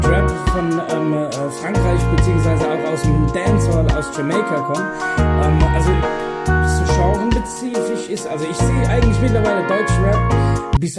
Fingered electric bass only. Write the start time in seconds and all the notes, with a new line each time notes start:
0.05 C#2
1.76 A#1
2.19 G#1
3.04 A#1
3.47 G#1
3.72 A#1
5.18 D#2
5.61 C#2
6.47 D#2
6.90 C#2
8.60 A#1
9.03 G#1
9.89 A#1
10.32 G#1
10.74 A#1